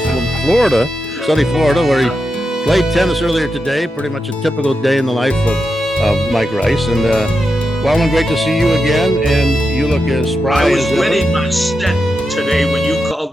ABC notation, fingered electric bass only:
X:1
M:4/4
L:1/8
Q:1/4=91
K:A
V:1 name="Fingered electric bass" clef=bass
E,,,4 B,,,4 | A,,,4 z4 | G,,, z F,,, z E,,,2 G,,,2 | A,,, z B,,,2 C,,2 E,,2 |
D,,2 E,,2 F,, z E,,2 |]